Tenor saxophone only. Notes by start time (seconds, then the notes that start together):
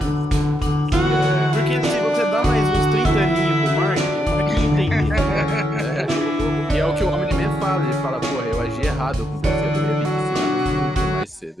0.93 F#4
1.53 E4
1.84 D4
2.44 F#4
3.05 E4
3.96 D4
5.17 C#4
6.08 E4
6.70 D4
7.32 C#4
8.23 C#4
9.45 D4
10.05 F#4
10.96 F#4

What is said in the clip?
E é. Porque se você dá mais uns 30 aninhos pro Mark, o Mark ia entender, tá ligado? é. E é o que o Omni-Man fala. Ele fala, porra, eu agi errado com você. Eu deveria ter te ensinado muito mais cedo.